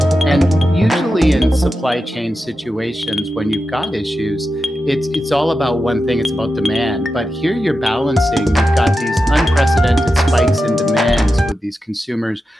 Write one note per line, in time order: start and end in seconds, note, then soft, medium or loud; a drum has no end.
0.00 0.36 F2 medium
0.00 0.05 C3 medium
0.00 1.69 F3 medium
0.00 1.73 A3 medium
0.00 1.68 C4 medium
0.00 1.69 D#4 medium
0.00 1.69 A4 medium
0.00 1.32 D#5 loud
0.00 closed hi-hat medium
0.11 0.15 D#3 medium
0.11 closed hi-hat soft
0.21 0.30 D#4 medium
0.21 claves medium
0.31 0.37 F3 medium
0.31 claves soft
0.41 0.76 F2 loud
0.41 0.45 F3 medium
0.41 closed hi-hat medium
0.41 percussion blips medium
0.51 0.57 D#3 medium
0.51 closed hi-hat soft
0.61 0.65 C3 medium
0.61 claves soft
0.81 0.88 A2 medium
0.81 0.85 A3 medium
0.91 1.01 F3 loud
0.91 clap loud
0.91 closed hi-hat medium
1.12 1.15 A3 loud
1.22 1.35 C2 medium
1.22 1.33 F3 medium
1.22 closed hi-hat medium
1.22 percussion blips medium
1.32 1.38 A3 medium
1.32 closed hi-hat medium
1.42 1.67 C2 medium
1.42 1.48 D#4 medium
1.42 claves medium
1.52 1.55 C4 medium
1.62 1.68 F3 medium
1.72 8.12 D#2 medium
1.72 8.12 D#3 medium
1.72 4.91 D4 medium
1.72 8.12 G4 medium
1.72 closed hi-hat medium
1.92 claves soft
3.03 claves soft
3.08 claves soft
3.13 claves soft
3.18 claves soft
3.53 claves soft
3.83 claves soft
4.64 claves soft
4.94 8.13 C4 medium
5.14 claves soft
6.25 claves soft
6.65 claves medium
6.75 claves soft
7.06 claves soft
7.86 claves soft
8.16 11.52 D3 medium
8.16 11.52 D#3 medium
8.16 11.52 A#3 medium
8.16 11.52 G4 medium
8.16 8.58 F5 medium
8.16 kick loud
8.16 closed hi-hat medium
8.27 closed hi-hat soft
8.37 closed hi-hat medium
8.37 percussion blips medium
8.37 claves soft
8.46 8.81 D#2 loud
8.46 kick loud
8.46 closed hi-hat medium
8.57 8.99 G5 medium
8.57 clap loud
8.57 closed hi-hat medium
8.67 closed hi-hat soft
8.77 closed hi-hat loud
8.87 8.93 G2 medium
8.87 closed hi-hat medium
8.87 percussion blips loud
8.94 closed hi-hat soft
8.97 9.59 A5 loud
8.97 closed hi-hat medium
9.00 closed hi-hat soft
9.07 closed hi-hat soft
9.17 kick loud
9.17 closed hi-hat medium
9.27 9.40 A#1 medium
9.27 closed hi-hat medium
9.37 clap loud
9.37 closed hi-hat medium
9.47 10.02 D#2 medium
9.47 closed hi-hat soft
9.47 claves medium
9.57 9.79 G5 medium
9.57 clap medium
9.57 closed hi-hat loud
9.67 closed hi-hat medium
9.77 10.39 F5 medium
9.77 kick loud
9.77 closed hi-hat medium
9.84 kick loud
9.84 closed hi-hat soft
9.91 kick medium
9.98 closed hi-hat loud
9.98 percussion blips medium
9.98 claves soft
10.07 10.42 D#2 loud
10.07 kick loud
10.07 closed hi-hat medium
10.18 clap loud
10.18 closed hi-hat medium
10.28 open hi-hat medium
10.28 percussion blips medium
10.28 claves soft
10.38 10.57 D#5 medium
10.38 closed hi-hat loud
10.48 10.55 G2 medium
10.48 closed hi-hat medium
10.48 percussion blips medium
10.58 11.14 D5 loud
10.58 closed hi-hat medium
10.68 closed hi-hat soft
10.78 closed hi-hat medium
10.88 closed hi-hat medium
10.98 clap loud
10.98 closed hi-hat medium
11.08 11.15 D#1 loud
11.08 closed hi-hat soft
11.13 claves medium
11.18 11.52 A#1 loud
11.18 clap medium
11.18 closed hi-hat loud
11.28 closed hi-hat medium
11.38 11.52 G5 loud
11.38 kick loud
11.38 closed hi-hat medium
11.49 closed hi-hat soft